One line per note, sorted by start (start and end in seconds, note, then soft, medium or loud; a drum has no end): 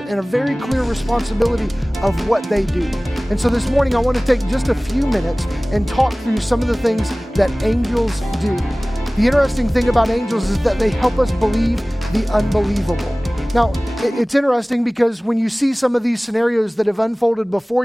0.00 0.67 D3 medium
0.00 0.67 C4 medium
0.00 0.67 E5 medium
0.00 0.70 A5 medium
0.10 closed hi-hat soft
0.22 closed hi-hat soft
0.34 0.43 D3 medium
0.47 0.55 D3 medium
0.47 0.54 C4 medium
0.47 0.54 E4 medium
0.47 0.53 F4 medium
0.47 0.54 A4 medium
0.47 closed hi-hat medium
0.59 0.70 A3 medium
0.59 closed hi-hat soft
0.71 2.27 D1 loud
0.71 0.83 D3 loud
0.71 14.21 D4 medium
0.71 14.21 C5 medium
0.71 8.57 D5 medium
0.71 14.21 E5 medium
0.71 kick loud
0.71 closed hi-hat soft
0.71 crash loud
0.71 ride medium
0.84 snare soft
0.96 snare soft
0.96 closed hi-hat medium
0.96 ride medium
1.08 1.42 C4 medium
1.08 1.42 E4 medium
1.08 1.42 F4 medium
1.08 1.42 A4 medium
1.08 closed hi-hat soft
1.21 snare loud
1.21 clap loud
1.21 closed hi-hat soft
1.21 ride medium
1.45 1.50 F3 medium
1.45 1.52 C4 medium
1.45 1.52 E4 medium
1.45 1.52 F4 medium
1.45 1.52 C5 medium
1.45 kick loud
1.45 closed hi-hat medium
1.45 ride medium
1.58 1.62 D3 medium
1.58 snare soft
1.58 closed hi-hat soft
1.70 closed hi-hat soft
1.70 ride medium
1.82 kick medium
1.94 2.05 C4 medium
1.94 2.05 E4 medium
1.94 2.05 F4 medium
1.94 2.05 A4 loud
1.94 closed hi-hat medium
1.94 ride medium
2.07 kick loud
2.07 closed hi-hat soft
2.19 2.27 A3 medium
2.19 snare loud
2.19 clap loud
2.19 closed hi-hat soft
2.19 ride medium
2.32 2.38 C4 medium
2.32 2.38 E4 medium
2.32 2.38 F4 medium
2.32 2.38 A4 medium
2.43 2.49 F3 medium
2.43 closed hi-hat medium
2.43 ride medium
2.56 3.01 D1 medium
2.56 snare soft
2.56 closed hi-hat soft
2.68 2.80 D4 medium
2.68 kick loud
2.68 closed hi-hat soft
2.68 ride medium
2.80 2.91 C4 medium
2.80 snare soft
2.93 3.01 F3 medium
2.93 3.01 C5 medium
2.93 snare soft
2.93 closed hi-hat medium
2.93 ride medium
3.05 5.96 F1 loud
3.05 3.16 C4 medium
3.05 3.17 D4 medium
3.05 3.16 E4 medium
3.05 3.16 F4 medium
3.05 3.16 A4 loud
3.05 3.13 C5 medium
3.05 kick medium
3.05 closed hi-hat soft
3.17 3.26 F3 medium
3.17 snare loud
3.17 clap loud
3.17 closed hi-hat soft
3.17 ride medium
3.42 3.47 F3 medium
3.42 3.53 C4 medium
3.42 3.53 E4 medium
3.42 3.53 F4 medium
3.42 3.53 C5 loud
3.42 kick loud
3.42 closed hi-hat medium
3.42 ride medium
3.54 3.66 C3 medium
3.54 snare soft
3.54 closed hi-hat soft
3.66 3.78 D4 medium
3.66 4.36 C5 medium
3.66 closed hi-hat soft
3.66 ride medium
3.79 kick medium
3.91 3.99 F3 medium
3.91 snare loud
3.91 closed hi-hat medium
3.91 ride medium
4.04 closed hi-hat soft
4.16 clap loud
4.16 closed hi-hat soft
4.16 ride medium
4.28 snare loud
4.28 ride medium
4.40 4.47 C4 medium
4.40 4.47 E4 medium
4.40 4.47 F4 medium
4.40 4.47 A4 medium
4.40 closed hi-hat medium
4.53 4.64 C3 medium
4.53 closed hi-hat soft
4.53 ride medium
4.65 4.77 D3 loud
4.65 kick loud
4.65 closed hi-hat soft
4.65 ride medium
4.77 snare soft
4.90 snare soft
4.90 closed hi-hat medium
4.90 ride medium
5.02 5.36 C4 medium
5.02 5.36 E4 medium
5.02 5.36 F4 medium
5.02 5.36 A4 loud
5.02 closed hi-hat soft
5.14 snare loud
5.14 clap loud
5.14 closed hi-hat soft
5.14 ride medium
5.38 5.44 F3 medium
5.38 5.45 C4 medium
5.38 5.45 E4 medium
5.38 5.45 F4 medium
5.38 5.45 C5 medium
5.38 kick medium
5.38 closed hi-hat medium
5.38 ride medium
5.51 5.56 D3 medium
5.51 snare soft
5.51 closed hi-hat soft
5.63 closed hi-hat soft
5.63 ride medium
5.76 kick medium
5.88 5.99 C4 medium
5.88 5.99 E4 medium
5.88 5.99 F4 medium
5.88 5.99 A4 loud
5.88 closed hi-hat medium
5.88 ride medium
6.00 kick loud
6.00 closed hi-hat soft
6.12 6.21 A3 medium
6.12 snare loud
6.12 clap loud
6.12 closed hi-hat soft
6.12 ride medium
6.24 6.31 C4 medium
6.24 6.31 E4 medium
6.24 6.31 F4 medium
6.24 6.31 A4 loud
6.37 6.82 G1 medium
6.37 6.42 F3 medium
6.37 snare loud
6.37 closed hi-hat medium
6.37 ride medium
6.50 closed hi-hat soft
6.61 6.73 D4 medium
6.61 kick medium
6.61 closed hi-hat soft
6.61 ride medium
6.74 6.85 C4 medium
6.74 snare loud
6.74 ride medium
6.86 6.94 F3 medium
6.86 6.94 C5 medium
6.86 closed hi-hat medium
6.98 7.09 C4 medium
6.98 7.10 D4 medium
6.98 7.09 E4 medium
6.98 7.09 F4 medium
6.98 7.09 A4 loud
6.98 7.06 C5 medium
6.98 kick medium
6.98 closed hi-hat soft
6.98 ride medium
7.10 7.19 F3 medium
7.10 snare loud
7.10 clap loud
7.10 closed hi-hat soft
7.10 ride medium
7.35 7.54 D1 medium
7.35 7.40 F3 medium
7.35 7.46 C4 medium
7.35 7.46 E4 medium
7.35 7.46 F4 medium
7.35 7.46 C5 loud
7.35 kick medium
7.35 closed hi-hat medium
7.35 ride medium
7.48 7.59 C3 medium
7.48 snare soft
7.48 closed hi-hat soft
7.60 8.21 G1 medium
7.60 7.72 D4 medium
7.60 closed hi-hat soft
7.60 ride medium
7.72 kick medium
7.85 7.93 F3 medium
7.85 snare loud
7.85 closed hi-hat medium
7.85 ride medium
7.97 snare loud
7.97 closed hi-hat soft
7.97 ride medium
8.09 clap loud
8.09 closed hi-hat soft
8.09 open hi-hat medium
8.21 8.31 D1 medium
8.21 8.92 C4 loud
8.21 8.92 E4 medium
8.21 8.92 F4 medium
8.21 8.92 G4 loud
8.21 snare soft
8.33 8.53 D2 loud
8.33 snare loud
8.33 closed hi-hat medium
8.33 ride medium
8.46 8.58 C3 medium
8.46 closed hi-hat soft
8.58 10.14 D1 loud
8.58 8.70 D3 loud
8.58 14.21 A5 medium
8.58 kick loud
8.58 closed hi-hat soft
8.58 ride medium
8.71 snare soft
8.83 snare soft
8.83 closed hi-hat medium
8.83 ride medium
8.95 9.29 C4 medium
8.95 9.29 E4 medium
8.95 9.29 F4 medium
8.95 9.29 A4 medium
8.95 closed hi-hat soft
9.08 snare loud
9.08 clap loud
9.08 closed hi-hat soft
9.08 ride medium
9.32 9.37 F3 medium
9.32 9.39 C4 medium
9.32 9.39 E4 medium
9.32 9.39 F4 medium
9.32 9.39 C5 medium
9.32 kick loud
9.32 closed hi-hat medium
9.32 ride medium
9.44 9.49 D3 medium
9.44 snare soft
9.44 closed hi-hat soft
9.57 closed hi-hat soft
9.57 ride medium
9.69 kick medium
9.81 9.92 C4 medium
9.81 9.92 E4 medium
9.81 9.92 F4 medium
9.81 9.92 A4 loud
9.81 closed hi-hat medium
9.81 ride medium
9.94 kick loud
9.94 closed hi-hat soft
10.06 10.14 A3 medium
10.06 snare loud
10.06 clap loud
10.06 closed hi-hat soft
10.06 ride medium
10.18 10.25 C4 medium
10.18 10.25 E4 medium
10.18 10.25 F4 medium
10.18 10.25 A4 medium
10.31 10.35 F3 medium
10.31 closed hi-hat medium
10.31 ride medium
10.42 10.87 D1 medium
10.42 snare soft
10.42 closed hi-hat soft
10.55 10.67 D4 medium
10.55 kick loud
10.55 closed hi-hat soft
10.55 ride medium
10.67 10.78 C4 medium
10.67 snare soft
10.79 10.88 F3 medium
10.79 10.87 C5 medium
10.79 snare soft
10.79 closed hi-hat medium
10.79 ride medium
10.92 13.83 F1 loud
10.92 11.03 C4 loud
10.92 11.04 D4 medium
10.92 11.03 E4 medium
10.92 11.03 F4 medium
10.92 11.03 A4 loud
10.92 11.00 C5 medium
10.92 kick loud
10.92 closed hi-hat soft
11.04 11.13 F3 medium
11.04 snare loud
11.04 clap loud
11.04 closed hi-hat soft
11.04 ride medium
11.29 11.34 F3 medium
11.29 11.40 C4 medium
11.29 11.40 E4 medium
11.29 11.40 F4 medium
11.29 11.40 C5 loud
11.29 kick loud
11.29 closed hi-hat medium
11.29 ride medium
11.41 11.53 C3 medium
11.41 snare soft
11.41 closed hi-hat soft
11.53 11.65 D4 medium
11.53 12.22 C5 medium
11.53 closed hi-hat soft
11.53 ride medium
11.66 kick medium
11.78 11.86 F3 medium
11.78 snare loud
11.78 closed hi-hat medium
11.78 ride medium
11.91 closed hi-hat soft
12.03 clap loud
12.03 closed hi-hat soft
12.03 ride medium
12.15 snare loud
12.15 ride medium
12.27 12.34 C4 medium
12.27 12.34 E4 medium
12.27 12.34 F4 medium
12.27 12.34 A4 medium
12.27 closed hi-hat medium
12.39 12.51 C3 medium
12.39 closed hi-hat soft
12.39 ride medium
12.52 12.63 D3 loud
12.52 kick loud
12.52 closed hi-hat soft
12.52 ride medium
12.64 snare medium
12.76 snare soft
12.76 closed hi-hat medium
12.76 ride medium
12.89 13.23 C4 medium
12.89 13.23 E4 medium
12.89 13.23 F4 medium
12.89 13.23 A4 medium
12.89 closed hi-hat soft
13.01 snare loud
13.01 clap loud
13.01 closed hi-hat soft
13.01 ride medium
13.25 13.30 F3 medium
13.25 13.32 C4 medium
13.25 13.32 E4 medium
13.25 13.32 F4 medium
13.25 13.32 C5 medium
13.25 kick loud
13.25 closed hi-hat medium
13.25 ride medium
13.38 13.43 D3 medium
13.38 snare soft
13.38 closed hi-hat soft
13.50 closed hi-hat soft
13.50 ride medium
13.62 kick medium
13.74 13.85 C4 loud
13.74 13.85 E4 medium
13.74 13.85 F4 medium
13.74 13.85 A4 loud
13.74 kick loud
13.74 closed hi-hat medium
13.74 ride medium
13.87 snare soft
13.87 closed hi-hat soft
13.99 14.08 A3 medium
13.99 snare soft
13.99 clap loud
13.99 closed hi-hat soft
13.99 ride medium
14.12 14.18 C4 medium
14.12 14.18 E4 medium
14.12 14.18 F4 medium
14.12 14.18 A4 medium